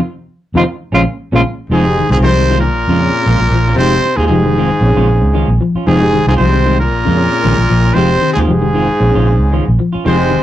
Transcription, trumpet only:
1.73 2.09 G#4 loud
2.12 2.17 G#4 loud
2.23 2.60 C5 loud
2.61 3.74 A#4 loud
3.78 4.18 C5 loud
4.17 4.27 G#4 medium
4.27 5.56 G#4 medium
5.87 6.25 G#4 loud
6.28 6.34 G#4 medium
6.37 6.75 C5 loud
6.80 7.95 A#4 loud
7.94 8.33 C5 loud
8.33 8.39 G#4 medium
8.45 9.72 G#4 medium
10.07 10.42 C5 loud

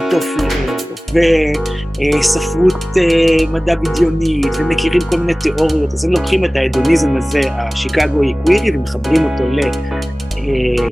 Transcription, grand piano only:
0.00 0.35 C#4 loud
0.00 0.35 E4 medium
0.00 0.35 F#4 medium
0.00 0.35 A#4 loud
0.39 0.53 C#4 medium
0.39 0.53 E4 medium
0.39 0.53 F#4 medium
0.39 0.53 A#4 medium
0.68 0.76 C#4 medium
0.68 0.76 E4 medium
0.68 0.76 F#4 medium
0.68 0.76 A#4 medium
1.54 1.68 B3 medium
1.54 1.68 F#4 medium
1.54 1.68 G#4 medium
1.54 1.68 A#4 medium
2.12 2.21 B3 medium
2.12 2.21 F#4 medium
2.12 2.21 G#4 medium
2.12 2.21 A#4 medium
2.23 3.81 B3 medium
2.23 3.81 F#4 medium
2.23 3.81 G#4 medium
2.23 3.81 A#4 medium
3.85 3.99 B3 medium
3.85 3.99 F#4 medium
3.85 3.99 G#4 medium
3.85 3.99 A#4 medium
4.43 4.51 B3 medium
4.43 4.51 F#4 medium
4.43 4.51 G#4 medium
4.43 4.51 A#4 medium
4.54 5.68 B3 medium
4.54 5.68 F#4 medium
4.54 5.68 G#4 medium
4.54 5.68 A#4 loud
6.16 6.30 C#4 medium
6.16 6.30 E4 medium
6.16 6.30 G#4 medium
6.16 6.30 B4 medium
6.74 6.82 C#4 medium
6.74 6.82 E4 medium
6.74 6.82 G#4 medium
6.74 6.82 B4 medium
6.85 8.42 C#4 medium
6.85 8.42 E4 medium
6.85 8.42 G#4 medium
6.85 8.42 B4 loud
8.47 8.61 C#4 medium
8.47 8.61 E4 medium
8.47 8.61 G#4 medium
8.47 8.61 B4 medium
9.04 9.13 C#4 medium
9.04 9.13 E4 medium
9.04 9.13 G#4 medium
9.04 9.13 B4 medium
9.16 9.58 C#4 medium
9.16 9.58 E4 medium
9.16 9.58 G#4 medium
9.16 9.58 B4 medium
9.62 9.76 C#4 medium
9.62 9.76 E4 medium
9.62 9.76 G#4 medium
9.62 9.76 B4 medium
9.91 9.99 C#4 medium
9.91 9.99 E4 medium
9.91 9.99 G#4 medium
9.91 9.99 B4 medium
10.77 10.89 B3 medium
10.77 10.89 F#4 medium
10.77 10.89 G#4 medium
10.77 10.89 A#4 medium

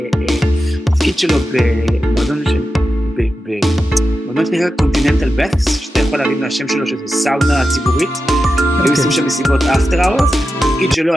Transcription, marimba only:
0.13 0.40 A3 medium
0.13 0.40 D4 medium
0.13 0.40 F4 medium
0.13 0.40 A4 medium
0.42 1.23 A3 medium
0.42 1.23 D4 medium
0.42 1.23 F4 medium
0.42 1.23 A4 loud
1.29 1.56 A3 medium
1.29 1.56 D4 medium
1.29 1.57 F4 medium
1.29 1.57 A4 medium
1.58 1.99 A3 medium
1.58 2.00 D4 medium
1.58 2.00 F4 medium
1.58 2.00 A4 loud
2.03 2.22 A3 medium
2.03 2.22 D4 medium
2.03 2.22 F4 medium
2.03 2.22 A4 medium
2.46 2.66 A3 medium
2.46 2.66 D4 medium
2.46 2.66 F4 medium
2.46 2.66 A4 medium
2.75 3.56 A3 medium
2.75 3.56 C#4 medium
2.75 3.56 E4 medium
2.75 3.56 A4 loud
3.62 3.89 A3 medium
3.62 3.90 C#4 medium
3.62 3.90 E4 medium
3.62 3.90 A4 medium
3.92 4.33 A3 medium
3.92 4.33 C#4 medium
3.92 4.33 E4 medium
3.92 4.33 A4 loud
4.36 4.76 A3 medium
4.36 4.76 C#4 medium
4.36 4.76 E4 medium
4.36 4.76 A4 medium
4.79 5.06 A3 medium
4.79 5.06 C#4 medium
4.79 5.06 E4 medium
4.79 5.06 A4 medium
5.08 5.89 A3 medium
5.08 5.89 C#4 medium
5.08 5.89 E4 medium
5.08 5.89 A4 loud
5.96 6.23 A3 medium
5.96 6.23 C#4 medium
5.96 6.23 E4 medium
5.96 6.23 A4 medium
6.25 6.66 A3 medium
6.25 6.66 C#4 medium
6.25 6.66 E4 medium
6.25 6.66 A4 loud
6.69 6.88 A3 medium
6.69 6.88 C#4 medium
6.69 6.88 E4 medium
6.69 6.88 A4 medium
7.12 7.32 A3 medium
7.12 7.32 C#4 medium
7.12 7.32 E4 medium
7.12 7.32 A4 medium
7.41 8.22 C4 medium
7.41 8.22 D4 medium
7.41 8.22 F4 medium
7.41 8.22 A4 loud
8.28 8.55 C4 medium
8.28 8.56 D4 medium
8.28 8.56 F4 medium
8.28 8.56 A4 medium
8.57 8.98 C4 medium
8.57 8.99 D4 medium
8.57 8.99 F4 medium
8.57 8.99 A4 loud
9.02 9.42 C4 medium
9.02 9.42 D4 medium
9.02 9.42 F4 medium
9.02 9.42 A4 medium
9.45 9.72 C4 medium
9.45 9.72 D4 medium
9.45 9.72 F4 medium
9.45 9.72 A4 medium
9.74 10.55 C4 medium
9.74 10.55 E4 medium
9.74 10.55 G4 medium
9.74 10.55 A4 loud
10.61 10.88 C4 medium
10.61 10.89 E4 medium
10.61 10.89 G4 medium
10.61 10.89 A4 medium
10.91 10.94 C4 medium
10.91 10.94 E4 medium
10.91 10.94 G4 medium
10.91 10.94 A4 loud

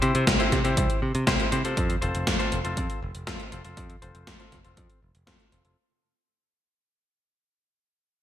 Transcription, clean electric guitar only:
0.02 0.37 C4 medium
0.02 0.37 E4 medium
0.02 0.37 G4 medium
0.02 0.37 C5 medium
0.39 0.58 C4 medium
0.39 0.58 E4 medium
0.39 0.58 G4 medium
0.39 0.58 C5 loud
0.64 0.99 C4 medium
0.64 0.99 E4 medium
0.64 0.99 G4 medium
0.64 0.99 C5 medium
1.27 1.49 C4 medium
1.27 1.49 E4 medium
1.27 1.49 G4 medium
1.27 1.49 C5 medium
1.52 1.62 C4 medium
1.52 1.62 E4 medium
1.52 1.62 G4 medium
1.52 1.62 C5 medium
1.64 1.95 C4 medium
1.64 1.94 F4 medium
1.64 1.95 A4 medium
1.64 1.95 C5 medium
2.02 2.37 C4 medium
2.02 2.37 F4 medium
2.02 2.37 A4 medium
2.02 2.37 C5 medium
2.39 2.58 C4 medium
2.39 2.58 F4 medium
2.39 2.58 A4 medium
2.39 2.58 C5 loud
2.64 2.99 C4 medium
2.64 2.99 F4 medium
2.64 2.99 A4 medium
2.64 2.99 C5 medium
3.27 3.49 C4 medium
3.27 3.49 F4 medium
3.27 3.49 A4 medium
3.27 3.49 C5 medium
3.52 3.62 C4 medium
3.52 3.62 F4 medium
3.52 3.62 A4 medium
3.52 3.62 C5 medium
3.65 3.95 C4 medium
3.65 3.95 F4 medium
3.65 3.95 A4 medium
3.65 3.95 C5 medium
4.02 4.37 C4 medium
4.02 4.37 F4 medium
4.02 4.37 A4 medium
4.02 4.37 C5 medium
4.39 4.58 C4 medium
4.39 4.58 F4 medium
4.39 4.58 A4 medium
4.39 4.58 C5 loud
4.64 4.99 C4 medium
4.64 4.99 F4 medium
4.64 4.99 A4 medium
4.64 4.99 C5 medium
5.27 5.49 C4 medium
5.27 5.49 F4 medium
5.27 5.49 A4 medium
5.27 5.49 C5 medium
5.52 5.62 C4 medium
5.52 5.62 F4 medium
5.52 5.62 A4 medium
5.52 5.62 C5 medium
5.65 5.76 C4 medium
5.65 5.76 F4 medium
5.65 5.76 A4 medium
5.65 5.76 C5 medium

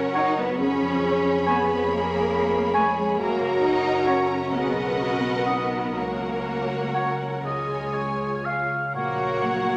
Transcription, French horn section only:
0.00 0.55 A#4 medium
0.61 3.16 G#4 medium
3.19 4.50 F#4 medium
4.55 5.00 G#4 medium
5.01 5.47 F#4 medium
5.48 5.96 D#4 medium
5.97 8.15 C#4 medium
8.96 9.77 F#4 medium

